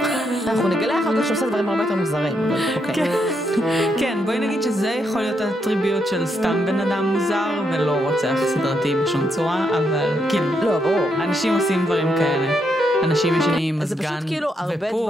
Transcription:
viola
Already playing: D4
0.13 C4
0.28 B3
0.44 A3
0.60 F4
0.74 D4
0.91 E4
1.05 A3
1.20 D4
1.37 F4
1.51 G4
1.68 E4
1.83 F4
1.98 G4
2.15 D4
2.32 A3
2.50 E4
2.67 C4
2.83 D4
2.95 F3
3.13 A4
3.30 D4
3.46 G4
3.62 E3
3.79 G#4
3.96 B3
4.12 F4
4.27 A3
4.46 A4
4.64 C4
4.79 G4
4.94 A3
5.13 C4
5.31 A4
5.47 B4
5.63 G4
5.81 A4
6.00 B4
6.18 C4
6.35 A3
6.52 G4
6.70 C4
6.84 B4
6.99 G4
7.14 F4
7.30 E4
7.46 D4
7.61 C4
7.78 A4
7.94 G4
8.10 B4
8.26 C4
8.41 G4
8.58 E4
8.74 B4
8.89 A4
9.06 F4
9.20 G4
9.37 F4
9.52 E4
9.69 A4
9.86 G4
10.01 B4
10.19 C4
10.35 F4
10.52 E4
10.68 A4
10.81 G4
10.97 F4
11.11 E4
11.26 D4
11.43 E4
11.58 G4
11.73 F4
11.88 A4
12.03 E3
12.20 B4
12.34 G4
12.49 D5
12.64 C5
12.79 B4
12.94 G4
13.10 A4
13.26 F4
13.40 D4

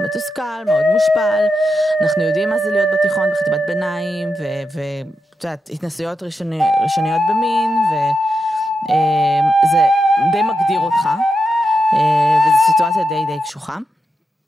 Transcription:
shakuhachi
Already playing: D5
0.66 D#5
1.88 D#5
2.01 D5
6.59 G5
6.99 G#5
7.25 A5
8.88 G5
10.35 A5
10.56 G5
10.73 A5
10.89 A#5
11.03 A5
11.18 G5
11.31 A5
11.45 A#5
11.63 A5

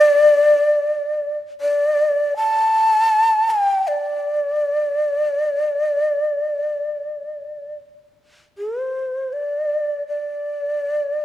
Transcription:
shakuhachi
Already playing: D5
1.61 D5
2.36 A5
3.50 G5
3.88 D5
8.58 A4
8.80 C5
9.33 D5
10.08 D5

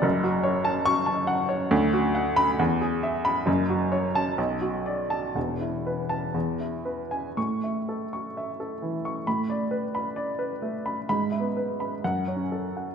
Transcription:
upright piano
0.02 F#1 F#2
0.23 F#4
0.43 C#5
0.65 A5
0.85 C#6
1.06 A5
1.27 F#5
1.49 C#5
1.71 D2
1.93 F#4
2.15 F#5
2.36 B5
2.59 E2
2.81 G#4
3.03 E5
3.25 B5
3.46 F#1 F#2
3.69 F#4
3.92 C#5
4.15 A5
4.38 B1
4.62 F#4
4.86 D5
5.10 A5
5.35 E1 E2
5.61 E4
5.86 B4
6.09 A5
6.34 E2
6.60 E4
6.85 B4
7.11 G#5
7.37 A2 C#6
7.64 E5
7.89 A4
8.13 C#6
8.37 E5
8.60 A4
8.82 E3
9.05 C#6
9.27 A2 B5
9.50 D5
9.71 B4
9.95 B5
10.16 D5
10.39 B4
10.62 A3
10.86 B5
11.09 G#2 B5
11.32 E5
11.40 B3
11.57 B4
11.80 B5
12.04 F#2 F#5
12.28 C#5
12.36 C#4
12.52 A4
12.77 F#5

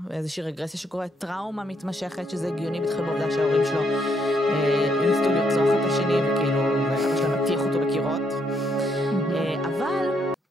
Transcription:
ambient pad
0.39 C#4
0.58 G#4
0.95 D#5
1.42 E5
7.87 F#4 C#5
8.09 A#5
9.42 G#5

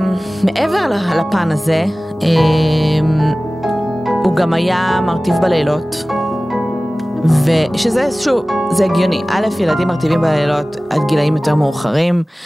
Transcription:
felt piano
Already playing: C#2 G#2 G#3 E4 G#4 B4 C#5 E5 G#5 B5 C#6 E6
0.06 G#3
0.26 G#2
0.47 E4
0.64 G#4 D#5 D#6
0.88 E4
1.08 G#3 C#5 G#5 C#6
1.32 G#2
1.53 G#3
1.75 G#2
1.96 G#3
2.17 G#2
2.36 E1 E2 B4 G#5 B5
2.60 B2
2.80 G#3
3.01 E4
3.19 G#4 A4 A5
3.44 E4
3.63 G#3 G#4 E5 G#5
3.86 B2
4.06 G#3 B4 G#5 B5
4.29 B2
4.49 G#3
4.70 B2
4.88 E2 A4 A5
5.11 G#3
5.29 B2 G#4 E5 G#5
5.51 E4
5.71 G#4
5.91 E4
6.09 G#3 C#5 G#5 C#6
6.31 B2
6.50 G#3 B4 G#5 B5
6.72 B2
6.93 G#3
7.13 B2
7.29 B1
7.52 F#2
7.70 G#3
7.91 F#4
8.10 G#4
8.31 F#4
8.48 G#3 C#5 G#5 C#6
8.71 F#2
8.89 G#3 D5 B5 D6
9.11 F#2
9.32 G#3
9.51 F#2
9.69 C2 F5 C6 F6
9.93 C3
10.10 G#3 D#5 C6 D#6
10.34 F#4
10.55 G#4
10.78 F#4
10.97 G#3 C5 G#5 C6
11.23 C3
11.43 G#3 A#4 A#5
11.68 C3

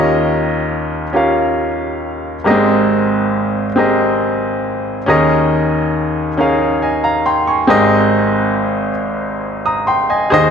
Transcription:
grand piano
Already playing: D#2 D#3 C#4 F4 G4 A#4 D#5
1.13 C#4 F4 G4 A#4 F5
2.44 G#1 G#2 A#3 G4 G#4 A#4 D#5
2.50 C4
3.76 C4 G4 G#4 A#4 D#5
5.06 D#2 D#3 C#4 D#4 G#4 A#4 D#5
6.37 C#4 D#4 G#4 A#4 F5
6.82 D#5 G#5
7.04 F5 A#5
7.26 G5 C6
7.47 G#5 C#6
7.67 G#1 G#2 C4 G4 G#4 A#4 D#5
9.66 A#5 D#6
9.87 G5 C6
10.10 D#5 G#5
10.30 D#2 D#3 G#4 C5 D#5

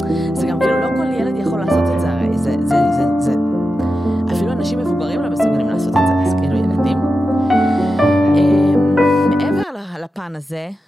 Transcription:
grand piano
Already playing: E2 E3 G3 C4 G4 E5 G5
0.09 E3
0.37 C4
0.61 G4 C5
0.91 C4
1.19 G3
1.46 E3
1.68 F2 D5
1.95 F3
2.21 A3
2.47 D4
2.71 F4 F5
3.00 D4
3.26 A3
3.52 F3
3.79 F2
4.05 A3
4.31 F3
4.58 D4
4.85 F4
5.13 D4
5.40 A3 E5
5.72 F3
5.94 F#2 A5
6.25 F#3
6.52 A3
6.78 C4
7.02 D4
7.28 C4
7.50 A3 F#5
7.78 F#3
7.99 G2 D5
8.28 D3
8.51 G3
8.75 B3
8.97 D4 B4
9.26 B3
9.51 G3

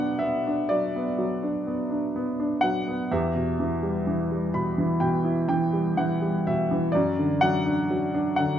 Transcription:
grand piano
Already playing: B2 F#3 B3 D4 F#4 D5 F#5
0.19 B3 E5
0.47 D4
0.69 F#3 F#4 D5
0.96 B3
1.18 F#3
1.43 D4
1.67 B3
1.91 D4
2.16 B3
2.40 D4
2.61 F#3 F#5
2.88 B3
3.12 E2 G4 E5
3.35 B2
3.60 E3
3.83 G3
4.07 E3
4.32 G3
4.54 B2 B5
4.78 E3
5.00 B2 G5
5.25 E4
5.49 E3 G5
5.73 G3
5.97 E3 F#5
6.22 G3
6.47 B2 E5
6.71 E3
6.92 F#2 F#4 D5
7.19 D3
7.41 F#3 F#5
7.67 D4
7.90 F#3
8.15 D4
8.36 D3 F#5

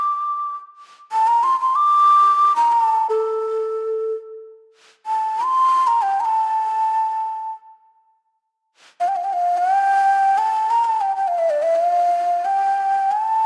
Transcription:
ney
Already playing: D6
1.12 A5
1.27 A#5
1.43 C6
1.60 C6
1.76 D6
2.56 A#5
2.72 A5
3.09 A4
5.06 A5
5.44 C6
5.87 A#5
6.02 G5
6.20 A#5
6.25 A5
9.00 F5
9.08 G5
9.16 F5
9.24 G5
9.33 F5
9.58 G5
10.38 A5
10.70 A#5
10.85 A5
11.01 G5
11.16 G5
11.28 F5
11.38 E5
11.50 D5
11.63 E5
11.76 F5
12.45 G5
13.12 A5

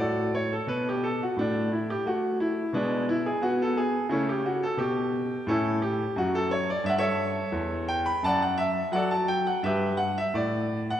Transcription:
grand piano
Already playing: A2
0.00 F#4 A4 D5
0.35 C#5
0.53 A4
0.67 B2 B4
0.89 G4
1.04 A4
1.23 F#4
1.36 A2 A3 D4
1.72 E4
1.90 G4
2.05 A3 F#4
2.40 E4
2.73 B2 G#3 B3 D4
3.09 E4
3.26 G#4
3.42 B3 F#4
3.62 A4
3.77 G#4
4.09 C#3 A3 C#4 E4
4.29 G4
4.46 F#4
4.63 A4
4.77 B2 G4
5.47 A2 C#4 E4 A4
5.82 G4
6.16 F#2 F#4
6.35 A4
6.51 C#5
6.70 D5
6.84 G2 E5
6.90 F#5
6.98 A4 C#5 E5
7.52 E2
7.88 G5
8.06 B5
8.23 F#2 D5 F#5 A5
8.42 F#5
8.58 E5
8.92 F#3 A4 D5 F#5
9.11 A5
9.28 G5
9.47 F#5
9.63 G2 G4 B4 E5
9.97 F#5
10.18 E5
10.34 A2 D5
10.90 F#5

